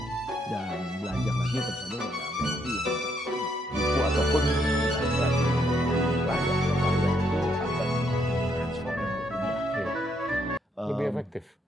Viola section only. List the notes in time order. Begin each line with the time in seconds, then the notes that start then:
0.29 C#4 F#4
0.72 C#4 F#4
1.57 B3 F#4
2.00 B3 F#4
2.86 B3 F#4
3.29 B3 F#4
3.71 B3 F#4
4.14 A3 A4
4.57 A3
5.01 C#4 G#4
5.45 B3 G#4
5.66 F#4
5.88 B3 G#4
6.30 F#3 F#4
6.74 F#3 F#4
7.19 F#3 F#4
7.63 B3 G#4
8.08 B3 G#4
9.42 A3 C#4
9.84 A3 C#4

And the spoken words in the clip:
Dan belajar lagi tentu saja udah nggak ada lagi yang bentuk buku ataupun dibaca di Betul. di layar sebab layar itu akan bertransform dan berubah kan, Iya. Pak. Lebih Um, efektif.